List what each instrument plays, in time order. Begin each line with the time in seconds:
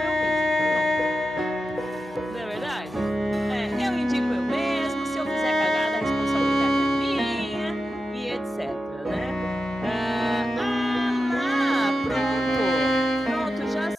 Already playing: grand piano B1 F#2 F#3 D#4 B4, cello D#4
0.21 grand piano F#3 D#4 F4
0.59 grand piano F#3 D#4 A#4
0.98 grand piano F#3 D#4 B4
1.37 grand piano F#3 D#4 F#4
1.76 grand piano F#3 D#4 B4
2.15 grand piano F#3 D#4 B4
2.55 grand piano F#3 D#4 F#4
2.94 grand piano C#2 G#2 G#3 D#4 F4 C#5, cello G#3
3.32 grand piano G#3 D#4 F4 C#5
3.71 grand piano G#3 D#4 F4 D#5, cello B3
4.09 grand piano G#3 D#4 F4 C#5
4.48 grand piano G#3 D#4 F4 C#5, cello C#4
4.86 grand piano G#3 D#4 F4 C#5
5.25 grand piano G#3 D#4 F4 C#5, cello D#4
5.64 grand piano G#3 D#4 F4 C#5
6.01 grand piano C#2 G#2 G#3 D#4 F4 D#5, cello C#4
6.39 grand piano G#3 D#4 F4 B4
6.77 grand piano G#3 D#4 F4 C#5
7.15 grand piano G#3 D#4 F4 A#4, cello A#3
7.38 cello G#3
7.53 grand piano G#3 D#4 F4 D#5
7.92 grand piano G#3 D#4 F4 G#4
8.29 grand piano G#3 D#4 F4 C#5
8.67 grand piano G#3 D#4 F4 C#5
9.05 grand piano B1 F#2 B3 D#4 F#4 D#5, cello F#3
9.42 grand piano B3 D#4 F#4 D#5
9.81 grand piano B2 D#4 F#4 G#4, cello A#3
10.19 grand piano B2 D#4 F#4 D#5
10.57 grand piano B3 D#4 F#4 G#4, cello B3
10.95 grand piano B3 D#4 F#4 F5
11.33 grand piano B3 D#4 F#4 D#5, cello C#4
11.70 grand piano B3 D#4 F#4 C#5
12.08 grand piano C2 C3 C4 D#4 G#4 D#5, cello C4
12.47 grand piano C4 D#4 G#4 F5
12.84 grand piano C4 D#4 G#4 C5
13.24 cello A#3, grand piano C4 D#4 G#4 D#5
13.46 cello G#3
13.61 grand piano C4 D#4 G#4 A#4